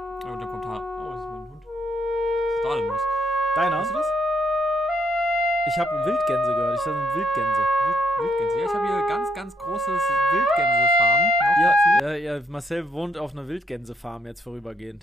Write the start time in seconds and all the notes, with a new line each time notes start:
Already playing: F#4
1.67 A#4
2.90 C#5
3.95 D#5
4.89 F5
5.86 D#5
6.78 C#5
8.19 A#4
8.66 G#4
9.60 C#5
10.52 F5
11.41 G#5